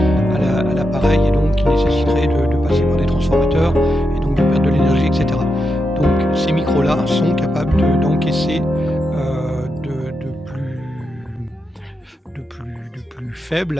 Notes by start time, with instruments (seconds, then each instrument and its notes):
Already playing: upright bass D2, nylon-string guitar D3 F#3 C4 D#4, french horn section C4 F#4 D5 D#5
0.17 upright bass A1, nylon-string guitar A2
0.39 nylon-string guitar F#3 C4 D#4
1.01 upright bass G1, nylon-string guitar G3 D4 F4 A#4, french horn section A#3 F4 G4
1.66 nylon-string guitar D4 F4 A#4
1.85 upright bass D2, nylon-string guitar D3
2.07 nylon-string guitar D4 F4 A#4
2.69 upright bass F1, nylon-string guitar F3 D#4 G#4 C5, french horn section G#3 D#4 C5
3.32 nylon-string guitar D4 G#4 C#5
3.52 upright bass E1, nylon-string guitar E3, french horn section D4 F#4 C#5
3.75 nylon-string guitar D4 G#4 C#5
4.36 upright bass D#2, nylon-string guitar D#3 G3 C4 F4, french horn section G3 D#4 F4 C5
4.78 nylon-string guitar G3 C4 F4
5.19 upright bass A#1, nylon-string guitar A#2
5.40 nylon-string guitar G3 C4 F4
6.03 upright bass D#2, nylon-string guitar D#3 G3 C4 F4
6.66 nylon-string guitar G3 C4 F4
6.87 upright bass A#1, nylon-string guitar A#2
7.09 nylon-string guitar G3 C4 F4
7.68 upright bass D#2, nylon-string guitar D#3, french horn section G3 D#4 F4 C5
7.73 nylon-string guitar G3
7.78 nylon-string guitar C4
7.82 nylon-string guitar F4